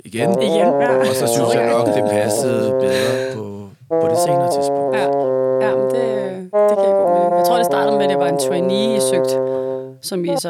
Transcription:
0.19 A#2
0.36 C3
0.49 E3
0.60 F3
0.71 C#3
0.88 C3
1.14 C3
1.21 A#2
1.86 G#2
2.24 G#2 A#2
2.35 A#2 C#3
2.43 C3
3.91 E3
4.15 F3
4.28 F3
4.52 C#3
4.88 C3
5.00 C#3
5.24 C3
6.53 G#3
6.76 G3
7.06 F3
7.31 F3
7.69 C#3
8.42 C3
8.52 C#3
8.58 C3
10.28 C#4
10.36 C4

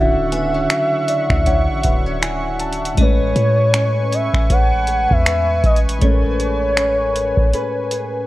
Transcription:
Already playing: D1 D3 F#3 C#4 E4 E5 F#5 C#6
0.00 F#4
0.32 B3 G#5, closed hi-hat
0.54 C#4
0.70 F#3, finger snap, closed hi-hat
1.08 D5, closed hi-hat
1.30 D2 E5, finger snap, kick
1.46 F#3 C#4 E4 F#5, kick, closed hi-hat
1.68 A1 E5
1.84 D1 B3 F#5, kick, closed hi-hat
2.06 C#4
2.22 E4 G#5, finger snap, closed hi-hat
2.60 A5, closed hi-hat, open hi-hat
2.73 closed hi-hat
2.85 closed hi-hat
2.94 A2 G#3 A3 D#5 G#5 C#6, kick, closed hi-hat
2.98 A1 C#4 B4 C#5
3.02 B4
3.36 A2 G#4, closed hi-hat
3.74 C#4, finger snap, closed hi-hat
4.12 E5, closed hi-hat
4.33 A1, finger snap, kick
4.50 A1 C#4 G#4 B4 F#5, kick, closed hi-hat
4.87 G#4, closed hi-hat
5.11 E2 E5, kick
5.26 B4, finger snap, closed hi-hat
5.64 A1 D#5, kick, closed hi-hat
5.76 closed hi-hat
5.89 closed hi-hat
5.98 A1 A2 G#3 A3 C#5, kick, closed hi-hat
6.03 C#4 A#4 C#5
6.13 B4
6.40 G#4, closed hi-hat
6.77 C#4, finger snap, closed hi-hat
7.16 closed hi-hat
7.37 A1, kick
7.54 C#4 G#4 B4, closed hi-hat
7.91 G#4, closed hi-hat

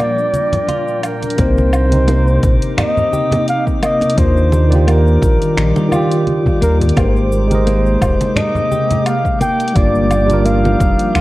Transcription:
Already playing: A#2 F3 G3 D4 F4 A#4 D5 G5
0.00 A#3
0.18 cabasa
0.33 closed hi-hat, high conga, cabasa
0.53 closed hi-hat, muted conga, low conga, cabasa
0.68 F4, closed hi-hat, high conga, cabasa
0.88 cabasa
1.03 A#4, closed hi-hat, cabasa, low woodblock
1.23 closed hi-hat, muted conga, cabasa
1.30 closed hi-hat
1.37 C2 C3 A#3 C4 D#4 G4 A#4 C5 D6, kick, closed hi-hat, cabasa
1.58 muted conga, cabasa
1.73 cabasa, low woodblock
1.89 C3 C4, closed hi-hat, high conga, cabasa
1.94 D#4 C5
2.08 A#3, closed hi-hat, muted conga, cabasa
2.28 cabasa
2.43 A#1, kick, closed hi-hat, cabasa
2.62 closed hi-hat, cabasa
2.77 D#4 D#5, finger snap, closed hi-hat, muted conga, low conga, cabasa, low woodblock
2.97 low conga, cabasa
3.13 G4, high conga, cabasa
3.31 closed hi-hat, muted conga, low conga, cabasa
3.48 F5, closed hi-hat, cabasa
3.67 kick, cabasa
3.83 A#3 D#5, closed hi-hat, cabasa, low woodblock
4.01 closed hi-hat, muted conga, cabasa
4.10 closed hi-hat
4.16 D#2 D#3 G3 A#3 D4 F4 C5 D5, kick, closed hi-hat, cabasa
4.37 cabasa
4.52 muted conga, cabasa
4.68 D#3 D5, closed hi-hat, high conga, cabasa
4.73 F4 G4
4.87 A#3 A#4, closed hi-hat, cabasa, low woodblock
5.07 cabasa
5.22 A#1, kick, closed hi-hat, muted conga, cabasa
5.42 closed hi-hat, cabasa
5.57 A#1 D#4, finger snap, closed hi-hat, cabasa
5.76 muted conga, cabasa
5.89 D#3 F4 D5, high conga, cabasa, low woodblock
5.94 F4 G4
6.12 closed hi-hat, cabasa
6.27 closed hi-hat, high conga, cabasa
6.46 kick, muted conga, high conga, cabasa
6.62 D#2 A#3 A#4, closed hi-hat, cabasa
6.81 closed hi-hat, low conga, cabasa
6.89 closed hi-hat
6.95 G#1 C3 G#3 A#3 G4 A#4 C5, kick, closed hi-hat, muted conga, cabasa, low woodblock
7.16 cabasa
7.32 cabasa
7.47 G#3 G4, closed hi-hat, high conga, cabasa
7.52 A#4 D#5
7.67 A#3, closed hi-hat, muted conga, cabasa
7.86 cabasa
8.01 D#1, kick, closed hi-hat, cabasa, low woodblock
8.21 closed hi-hat, muted conga, cabasa
8.36 D#4 D#5, finger snap, closed hi-hat, low conga, cabasa
8.55 low conga, cabasa
8.71 G4, high conga, cabasa
8.90 closed hi-hat, muted conga, low conga, cabasa
9.06 F5, closed hi-hat, cabasa, low woodblock
9.25 kick, cabasa
9.41 F3 G3 A#3 F4 G5, closed hi-hat, muted conga, cabasa
9.60 closed hi-hat, cabasa
9.68 closed hi-hat
9.74 G1 G3 A#3 D4 F4 D5, kick, closed hi-hat, cabasa
9.95 cabasa
10.11 closed hi-hat, muted conga, cabasa, low woodblock
10.26 G3 D4, closed hi-hat, cabasa
10.31 F4 A#4, high conga
10.45 A#3 F5, closed hi-hat, cabasa
10.65 muted conga, cabasa
10.80 F1, kick, closed hi-hat, cabasa
10.99 closed hi-hat, cabasa
11.15 D2 F4, finger snap, closed hi-hat, cabasa, low woodblock

